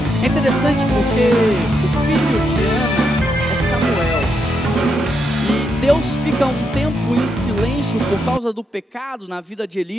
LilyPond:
<<
  \new Staff \with { instrumentName = "Tonewheel organ" } { \time 4/4 \key a \major \tempo 4 = 144 r8 <c' cis'>8 c'8 cis'8 c'8 a4 r8 | r8 d'8 e'4 a'8 d''4 c''8~ | c''8 d''8 e''4 r2 | r1 |
r1 | }
  \new Staff \with { instrumentName = "Overdriven electric guitar" } { \time 4/4 \key a \major a,8 a8 e'8 cis'8 e8 a8 e'8 cis'8 | d8 a8 fis'8 d'8 d8 a8 fis'8 e,8 | e,8 gis8 gis'8 b8 e8 gis8 gis'8 b8 | d8 a8 d8 a8 fis'8 d'8 fis'8 d'8 |
a,8 e8 e8 a8 e'8 cis'8 e'8 cis'8 | }
  \new Staff \with { instrumentName = "Overdriven electric guitar" } { \time 4/4 \key a \major a,8 a8 e8 a8 e'8 cis'8 a8 e8 | d8 a8 d8 a8 fis'8 d'8 a8 e8 | e8 gis8 e8 gis8 e'8 b8 gis8 e8 | d8 a8 a8 d'8 d8 a8 d8 d'8 |
a,8 e8 a8 cis'8 e8 a8 e8 cis'8 | }
  \new Staff \with { instrumentName = "Fingered electric bass" } { \clef bass \time 4/4 \key a \major a,,8 a,,8 a,,4 a,,8 a,,8 a,,8 cis,8 | d,8 d,8 d,8 d,8 d,4 d,8 e,,8 | e,,8 e,,8 e,,4 e,,8 e,,8 e,,8 e,8 | d,8 d,8 d,8 d,8 b,8 d,8 b,,4 |
a,,8 a,,8 a,,8 fis,8 a,,8 a,,8 fis,,8 e,8 | }
  \new DrumStaff \with { instrumentName = "Drums" } \drummode { \time 4/4 <hho bd>8 bd8 <hho sn>8 bd8 <hho bd>4 <hho sn>8 sn16 bd16 | <hho bd>8 bd8 <hho sn>8 bd8 <hho bd>4 <hho sn>8 bd8 | hho8 bd8 <hho sn>8 bd8 <hho bd>4 tommh16 sn16 sn16 sn16 | <cymc bd>4 <hho sn>8 bd8 <hho bd>4 <hho sn>4 |
<hho bd>4 <hho sn>8 bd8 <hho bd>4 <hho sn>4 | }
>>